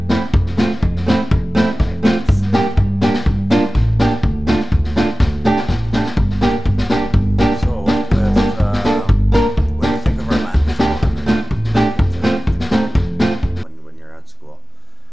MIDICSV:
0, 0, Header, 1, 4, 480
1, 0, Start_track
1, 0, Key_signature, -1, "minor"
1, 0, Tempo, 484653
1, 339, Time_signature, 4, 2, 24, 8
1, 6117, Key_signature, -2, "minor"
1, 13500, End_track
2, 0, Start_track
2, 0, Title_t, "Nylon-string guitar"
2, 0, Program_c, 0, 24
2, 96, Note_on_c, 0, 57, 74
2, 101, Note_on_c, 0, 60, 59
2, 108, Note_on_c, 0, 64, 78
2, 218, Note_off_c, 0, 57, 0
2, 220, Note_off_c, 0, 60, 0
2, 223, Note_off_c, 0, 64, 0
2, 568, Note_on_c, 0, 57, 70
2, 579, Note_on_c, 0, 60, 69
2, 589, Note_on_c, 0, 65, 78
2, 694, Note_off_c, 0, 57, 0
2, 700, Note_off_c, 0, 60, 0
2, 704, Note_off_c, 0, 65, 0
2, 1054, Note_on_c, 0, 57, 73
2, 1068, Note_on_c, 0, 60, 74
2, 1077, Note_on_c, 0, 64, 78
2, 1178, Note_off_c, 0, 57, 0
2, 1185, Note_off_c, 0, 60, 0
2, 1189, Note_off_c, 0, 64, 0
2, 1533, Note_on_c, 0, 57, 84
2, 1545, Note_on_c, 0, 60, 82
2, 1556, Note_on_c, 0, 64, 96
2, 1658, Note_off_c, 0, 57, 0
2, 1664, Note_off_c, 0, 60, 0
2, 1670, Note_off_c, 0, 64, 0
2, 2007, Note_on_c, 0, 57, 78
2, 2016, Note_on_c, 0, 60, 62
2, 2030, Note_on_c, 0, 65, 91
2, 2136, Note_off_c, 0, 57, 0
2, 2140, Note_off_c, 0, 60, 0
2, 2147, Note_off_c, 0, 65, 0
2, 2502, Note_on_c, 0, 58, 78
2, 2510, Note_on_c, 0, 62, 64
2, 2521, Note_on_c, 0, 67, 94
2, 2624, Note_off_c, 0, 58, 0
2, 2628, Note_off_c, 0, 62, 0
2, 2634, Note_off_c, 0, 67, 0
2, 2987, Note_on_c, 0, 58, 77
2, 2993, Note_on_c, 0, 62, 76
2, 3009, Note_on_c, 0, 67, 86
2, 3108, Note_off_c, 0, 58, 0
2, 3109, Note_off_c, 0, 62, 0
2, 3118, Note_off_c, 0, 67, 0
2, 3472, Note_on_c, 0, 58, 86
2, 3477, Note_on_c, 0, 62, 89
2, 3490, Note_on_c, 0, 65, 96
2, 3590, Note_off_c, 0, 58, 0
2, 3593, Note_off_c, 0, 62, 0
2, 3599, Note_off_c, 0, 65, 0
2, 3957, Note_on_c, 0, 58, 79
2, 3963, Note_on_c, 0, 62, 65
2, 3977, Note_on_c, 0, 67, 83
2, 4074, Note_off_c, 0, 58, 0
2, 4077, Note_off_c, 0, 62, 0
2, 4084, Note_off_c, 0, 67, 0
2, 4425, Note_on_c, 0, 57, 83
2, 4437, Note_on_c, 0, 62, 65
2, 4444, Note_on_c, 0, 65, 98
2, 4549, Note_off_c, 0, 57, 0
2, 4555, Note_off_c, 0, 62, 0
2, 4558, Note_off_c, 0, 65, 0
2, 4912, Note_on_c, 0, 57, 68
2, 4919, Note_on_c, 0, 62, 62
2, 4927, Note_on_c, 0, 65, 67
2, 5033, Note_off_c, 0, 57, 0
2, 5037, Note_off_c, 0, 62, 0
2, 5038, Note_off_c, 0, 65, 0
2, 5399, Note_on_c, 0, 57, 85
2, 5408, Note_on_c, 0, 62, 80
2, 5417, Note_on_c, 0, 67, 97
2, 5517, Note_off_c, 0, 57, 0
2, 5522, Note_off_c, 0, 62, 0
2, 5526, Note_off_c, 0, 67, 0
2, 5880, Note_on_c, 0, 57, 70
2, 5892, Note_on_c, 0, 62, 62
2, 5900, Note_on_c, 0, 67, 77
2, 5998, Note_off_c, 0, 57, 0
2, 6004, Note_off_c, 0, 62, 0
2, 6008, Note_off_c, 0, 67, 0
2, 6350, Note_on_c, 0, 58, 72
2, 6359, Note_on_c, 0, 62, 72
2, 6365, Note_on_c, 0, 67, 82
2, 6474, Note_off_c, 0, 58, 0
2, 6478, Note_off_c, 0, 62, 0
2, 6481, Note_off_c, 0, 67, 0
2, 6832, Note_on_c, 0, 58, 68
2, 6840, Note_on_c, 0, 62, 64
2, 6851, Note_on_c, 0, 67, 77
2, 6955, Note_off_c, 0, 58, 0
2, 6959, Note_off_c, 0, 62, 0
2, 6965, Note_off_c, 0, 67, 0
2, 7313, Note_on_c, 0, 58, 86
2, 7328, Note_on_c, 0, 62, 73
2, 7337, Note_on_c, 0, 67, 95
2, 7436, Note_off_c, 0, 58, 0
2, 7444, Note_off_c, 0, 62, 0
2, 7448, Note_off_c, 0, 67, 0
2, 7785, Note_on_c, 0, 58, 76
2, 7797, Note_on_c, 0, 62, 70
2, 7804, Note_on_c, 0, 67, 86
2, 7912, Note_off_c, 0, 58, 0
2, 7918, Note_off_c, 0, 62, 0
2, 7922, Note_off_c, 0, 67, 0
2, 8274, Note_on_c, 0, 58, 75
2, 8279, Note_on_c, 0, 62, 69
2, 8291, Note_on_c, 0, 67, 83
2, 8397, Note_off_c, 0, 58, 0
2, 8400, Note_off_c, 0, 62, 0
2, 8406, Note_off_c, 0, 67, 0
2, 8760, Note_on_c, 0, 58, 73
2, 8766, Note_on_c, 0, 62, 60
2, 8776, Note_on_c, 0, 69, 74
2, 8880, Note_off_c, 0, 58, 0
2, 8883, Note_off_c, 0, 62, 0
2, 8888, Note_off_c, 0, 69, 0
2, 9231, Note_on_c, 0, 58, 90
2, 9245, Note_on_c, 0, 62, 72
2, 9253, Note_on_c, 0, 70, 98
2, 9355, Note_off_c, 0, 58, 0
2, 9362, Note_off_c, 0, 62, 0
2, 9367, Note_off_c, 0, 70, 0
2, 9727, Note_on_c, 0, 58, 74
2, 9736, Note_on_c, 0, 62, 75
2, 9744, Note_on_c, 0, 67, 78
2, 9843, Note_off_c, 0, 58, 0
2, 9847, Note_off_c, 0, 62, 0
2, 9852, Note_off_c, 0, 67, 0
2, 10204, Note_on_c, 0, 57, 70
2, 10218, Note_on_c, 0, 62, 71
2, 10225, Note_on_c, 0, 65, 79
2, 10321, Note_off_c, 0, 57, 0
2, 10328, Note_off_c, 0, 62, 0
2, 10331, Note_off_c, 0, 65, 0
2, 10684, Note_on_c, 0, 57, 62
2, 10690, Note_on_c, 0, 62, 59
2, 10701, Note_on_c, 0, 67, 77
2, 10800, Note_off_c, 0, 57, 0
2, 10803, Note_off_c, 0, 62, 0
2, 10809, Note_off_c, 0, 67, 0
2, 11155, Note_on_c, 0, 57, 93
2, 11165, Note_on_c, 0, 62, 66
2, 11173, Note_on_c, 0, 65, 85
2, 11275, Note_off_c, 0, 57, 0
2, 11280, Note_off_c, 0, 62, 0
2, 11284, Note_off_c, 0, 65, 0
2, 11630, Note_on_c, 0, 57, 71
2, 11639, Note_on_c, 0, 62, 74
2, 11652, Note_on_c, 0, 67, 86
2, 11751, Note_off_c, 0, 57, 0
2, 11755, Note_off_c, 0, 62, 0
2, 11762, Note_off_c, 0, 67, 0
2, 12104, Note_on_c, 0, 57, 63
2, 12117, Note_on_c, 0, 60, 65
2, 12124, Note_on_c, 0, 65, 93
2, 12227, Note_off_c, 0, 57, 0
2, 12233, Note_off_c, 0, 60, 0
2, 12236, Note_off_c, 0, 65, 0
2, 12591, Note_on_c, 0, 57, 63
2, 12598, Note_on_c, 0, 60, 60
2, 12607, Note_on_c, 0, 63, 78
2, 12709, Note_off_c, 0, 57, 0
2, 12712, Note_off_c, 0, 60, 0
2, 12717, Note_off_c, 0, 63, 0
2, 13072, Note_on_c, 0, 57, 76
2, 13082, Note_on_c, 0, 60, 75
2, 13090, Note_on_c, 0, 65, 89
2, 13187, Note_off_c, 0, 57, 0
2, 13192, Note_off_c, 0, 60, 0
2, 13196, Note_off_c, 0, 65, 0
2, 13500, End_track
3, 0, Start_track
3, 0, Title_t, "Upright bass"
3, 0, Program_c, 1, 32
3, 0, Note_on_c, 1, 41, 90
3, 143, Note_off_c, 1, 41, 0
3, 332, Note_on_c, 1, 41, 98
3, 623, Note_off_c, 1, 41, 0
3, 818, Note_on_c, 1, 41, 86
3, 1107, Note_off_c, 1, 41, 0
3, 1301, Note_on_c, 1, 41, 98
3, 1590, Note_off_c, 1, 41, 0
3, 1778, Note_on_c, 1, 41, 95
3, 2068, Note_off_c, 1, 41, 0
3, 2262, Note_on_c, 1, 43, 90
3, 2552, Note_off_c, 1, 43, 0
3, 2744, Note_on_c, 1, 43, 97
3, 3033, Note_off_c, 1, 43, 0
3, 3231, Note_on_c, 1, 43, 99
3, 3519, Note_off_c, 1, 43, 0
3, 3712, Note_on_c, 1, 33, 92
3, 4000, Note_off_c, 1, 33, 0
3, 4193, Note_on_c, 1, 38, 90
3, 4481, Note_off_c, 1, 38, 0
3, 4673, Note_on_c, 1, 38, 92
3, 4962, Note_off_c, 1, 38, 0
3, 5149, Note_on_c, 1, 38, 97
3, 5439, Note_off_c, 1, 38, 0
3, 5628, Note_on_c, 1, 33, 86
3, 5919, Note_off_c, 1, 33, 0
3, 6106, Note_on_c, 1, 31, 83
3, 6398, Note_off_c, 1, 31, 0
3, 6595, Note_on_c, 1, 31, 96
3, 6740, Note_off_c, 1, 31, 0
3, 6830, Note_on_c, 1, 31, 68
3, 6977, Note_off_c, 1, 31, 0
3, 7069, Note_on_c, 1, 31, 103
3, 7360, Note_off_c, 1, 31, 0
3, 7552, Note_on_c, 1, 38, 94
3, 7843, Note_off_c, 1, 38, 0
3, 8033, Note_on_c, 1, 31, 104
3, 8324, Note_off_c, 1, 31, 0
3, 8516, Note_on_c, 1, 31, 97
3, 8662, Note_off_c, 1, 31, 0
3, 8770, Note_on_c, 1, 31, 62
3, 8911, Note_off_c, 1, 31, 0
3, 9001, Note_on_c, 1, 31, 106
3, 9288, Note_off_c, 1, 31, 0
3, 9479, Note_on_c, 1, 38, 104
3, 9767, Note_off_c, 1, 38, 0
3, 9961, Note_on_c, 1, 38, 100
3, 10248, Note_off_c, 1, 38, 0
3, 10439, Note_on_c, 1, 38, 84
3, 10582, Note_off_c, 1, 38, 0
3, 10682, Note_on_c, 1, 38, 75
3, 10824, Note_off_c, 1, 38, 0
3, 10923, Note_on_c, 1, 38, 98
3, 11208, Note_off_c, 1, 38, 0
3, 11398, Note_on_c, 1, 33, 97
3, 11683, Note_off_c, 1, 33, 0
3, 11875, Note_on_c, 1, 41, 97
3, 12160, Note_off_c, 1, 41, 0
3, 12351, Note_on_c, 1, 41, 86
3, 12494, Note_off_c, 1, 41, 0
3, 12591, Note_on_c, 1, 41, 56
3, 12733, Note_off_c, 1, 41, 0
3, 12826, Note_on_c, 1, 41, 98
3, 13112, Note_off_c, 1, 41, 0
3, 13298, Note_on_c, 1, 41, 89
3, 13500, Note_off_c, 1, 41, 0
3, 13500, End_track
4, 0, Start_track
4, 0, Title_t, "Drums"
4, 90, Note_on_c, 9, 38, 82
4, 189, Note_off_c, 9, 38, 0
4, 333, Note_on_c, 9, 36, 91
4, 432, Note_off_c, 9, 36, 0
4, 457, Note_on_c, 9, 38, 22
4, 557, Note_off_c, 9, 38, 0
4, 573, Note_on_c, 9, 38, 86
4, 672, Note_off_c, 9, 38, 0
4, 700, Note_on_c, 9, 38, 25
4, 799, Note_off_c, 9, 38, 0
4, 818, Note_on_c, 9, 36, 70
4, 917, Note_off_c, 9, 36, 0
4, 950, Note_on_c, 9, 38, 27
4, 1049, Note_off_c, 9, 38, 0
4, 1069, Note_on_c, 9, 38, 87
4, 1168, Note_off_c, 9, 38, 0
4, 1301, Note_on_c, 9, 36, 88
4, 1400, Note_off_c, 9, 36, 0
4, 1545, Note_on_c, 9, 38, 80
4, 1644, Note_off_c, 9, 38, 0
4, 1781, Note_on_c, 9, 36, 68
4, 1781, Note_on_c, 9, 38, 27
4, 1880, Note_off_c, 9, 36, 0
4, 1880, Note_off_c, 9, 38, 0
4, 2025, Note_on_c, 9, 38, 89
4, 2124, Note_off_c, 9, 38, 0
4, 2265, Note_on_c, 9, 36, 85
4, 2364, Note_off_c, 9, 36, 0
4, 2390, Note_on_c, 9, 38, 22
4, 2489, Note_off_c, 9, 38, 0
4, 2510, Note_on_c, 9, 38, 92
4, 2609, Note_off_c, 9, 38, 0
4, 2747, Note_on_c, 9, 36, 69
4, 2846, Note_off_c, 9, 36, 0
4, 2984, Note_on_c, 9, 38, 86
4, 3083, Note_off_c, 9, 38, 0
4, 3106, Note_on_c, 9, 38, 68
4, 3205, Note_off_c, 9, 38, 0
4, 3230, Note_on_c, 9, 36, 81
4, 3329, Note_off_c, 9, 36, 0
4, 3468, Note_on_c, 9, 38, 83
4, 3567, Note_off_c, 9, 38, 0
4, 3714, Note_on_c, 9, 36, 63
4, 3718, Note_on_c, 9, 38, 25
4, 3813, Note_off_c, 9, 36, 0
4, 3817, Note_off_c, 9, 38, 0
4, 3955, Note_on_c, 9, 38, 80
4, 4054, Note_off_c, 9, 38, 0
4, 4193, Note_on_c, 9, 36, 76
4, 4292, Note_off_c, 9, 36, 0
4, 4427, Note_on_c, 9, 38, 84
4, 4526, Note_off_c, 9, 38, 0
4, 4557, Note_on_c, 9, 38, 23
4, 4656, Note_off_c, 9, 38, 0
4, 4674, Note_on_c, 9, 36, 68
4, 4773, Note_off_c, 9, 36, 0
4, 4794, Note_on_c, 9, 38, 25
4, 4893, Note_off_c, 9, 38, 0
4, 4915, Note_on_c, 9, 38, 76
4, 5014, Note_off_c, 9, 38, 0
4, 5144, Note_on_c, 9, 38, 50
4, 5151, Note_on_c, 9, 36, 82
4, 5243, Note_off_c, 9, 38, 0
4, 5250, Note_off_c, 9, 36, 0
4, 5389, Note_on_c, 9, 38, 57
4, 5488, Note_off_c, 9, 38, 0
4, 5510, Note_on_c, 9, 38, 52
4, 5609, Note_off_c, 9, 38, 0
4, 5631, Note_on_c, 9, 36, 60
4, 5633, Note_on_c, 9, 38, 59
4, 5730, Note_off_c, 9, 36, 0
4, 5732, Note_off_c, 9, 38, 0
4, 5870, Note_on_c, 9, 38, 75
4, 5969, Note_off_c, 9, 38, 0
4, 5995, Note_on_c, 9, 38, 60
4, 6094, Note_off_c, 9, 38, 0
4, 6111, Note_on_c, 9, 36, 87
4, 6210, Note_off_c, 9, 36, 0
4, 6237, Note_on_c, 9, 38, 24
4, 6336, Note_off_c, 9, 38, 0
4, 6351, Note_on_c, 9, 38, 85
4, 6450, Note_off_c, 9, 38, 0
4, 6592, Note_on_c, 9, 36, 69
4, 6691, Note_off_c, 9, 36, 0
4, 6712, Note_on_c, 9, 38, 62
4, 6811, Note_off_c, 9, 38, 0
4, 6828, Note_on_c, 9, 38, 83
4, 6927, Note_off_c, 9, 38, 0
4, 7069, Note_on_c, 9, 36, 85
4, 7168, Note_off_c, 9, 36, 0
4, 7314, Note_on_c, 9, 38, 81
4, 7413, Note_off_c, 9, 38, 0
4, 7429, Note_on_c, 9, 38, 27
4, 7528, Note_off_c, 9, 38, 0
4, 7553, Note_on_c, 9, 36, 65
4, 7653, Note_off_c, 9, 36, 0
4, 7798, Note_on_c, 9, 38, 77
4, 7897, Note_off_c, 9, 38, 0
4, 8037, Note_on_c, 9, 36, 92
4, 8041, Note_on_c, 9, 38, 26
4, 8136, Note_off_c, 9, 36, 0
4, 8140, Note_off_c, 9, 38, 0
4, 8158, Note_on_c, 9, 38, 21
4, 8257, Note_off_c, 9, 38, 0
4, 8278, Note_on_c, 9, 38, 87
4, 8377, Note_off_c, 9, 38, 0
4, 8400, Note_on_c, 9, 38, 23
4, 8499, Note_off_c, 9, 38, 0
4, 8517, Note_on_c, 9, 36, 58
4, 8616, Note_off_c, 9, 36, 0
4, 8645, Note_on_c, 9, 38, 62
4, 8744, Note_off_c, 9, 38, 0
4, 8757, Note_on_c, 9, 38, 85
4, 8856, Note_off_c, 9, 38, 0
4, 9002, Note_on_c, 9, 36, 87
4, 9101, Note_off_c, 9, 36, 0
4, 9245, Note_on_c, 9, 38, 84
4, 9344, Note_off_c, 9, 38, 0
4, 9483, Note_on_c, 9, 36, 65
4, 9582, Note_off_c, 9, 36, 0
4, 9726, Note_on_c, 9, 38, 72
4, 9825, Note_off_c, 9, 38, 0
4, 9962, Note_on_c, 9, 36, 85
4, 10061, Note_off_c, 9, 36, 0
4, 10087, Note_on_c, 9, 38, 21
4, 10186, Note_off_c, 9, 38, 0
4, 10205, Note_on_c, 9, 38, 89
4, 10304, Note_off_c, 9, 38, 0
4, 10442, Note_on_c, 9, 36, 62
4, 10446, Note_on_c, 9, 38, 24
4, 10541, Note_off_c, 9, 36, 0
4, 10545, Note_off_c, 9, 38, 0
4, 10566, Note_on_c, 9, 38, 58
4, 10665, Note_off_c, 9, 38, 0
4, 10688, Note_on_c, 9, 38, 87
4, 10787, Note_off_c, 9, 38, 0
4, 10920, Note_on_c, 9, 36, 92
4, 11019, Note_off_c, 9, 36, 0
4, 11045, Note_on_c, 9, 38, 24
4, 11144, Note_off_c, 9, 38, 0
4, 11161, Note_on_c, 9, 38, 68
4, 11260, Note_off_c, 9, 38, 0
4, 11398, Note_on_c, 9, 36, 56
4, 11497, Note_off_c, 9, 36, 0
4, 11527, Note_on_c, 9, 38, 25
4, 11626, Note_off_c, 9, 38, 0
4, 11637, Note_on_c, 9, 38, 77
4, 11737, Note_off_c, 9, 38, 0
4, 11875, Note_on_c, 9, 36, 84
4, 11974, Note_off_c, 9, 36, 0
4, 11999, Note_on_c, 9, 38, 19
4, 12098, Note_off_c, 9, 38, 0
4, 12116, Note_on_c, 9, 38, 87
4, 12215, Note_off_c, 9, 38, 0
4, 12352, Note_on_c, 9, 36, 71
4, 12451, Note_off_c, 9, 36, 0
4, 12476, Note_on_c, 9, 38, 62
4, 12575, Note_off_c, 9, 38, 0
4, 12585, Note_on_c, 9, 38, 79
4, 12685, Note_off_c, 9, 38, 0
4, 12825, Note_on_c, 9, 38, 26
4, 12827, Note_on_c, 9, 36, 89
4, 12924, Note_off_c, 9, 38, 0
4, 12926, Note_off_c, 9, 36, 0
4, 13067, Note_on_c, 9, 38, 78
4, 13166, Note_off_c, 9, 38, 0
4, 13186, Note_on_c, 9, 38, 25
4, 13285, Note_off_c, 9, 38, 0
4, 13301, Note_on_c, 9, 36, 51
4, 13400, Note_off_c, 9, 36, 0
4, 13421, Note_on_c, 9, 38, 26
4, 13500, Note_off_c, 9, 38, 0
4, 13500, End_track
0, 0, End_of_file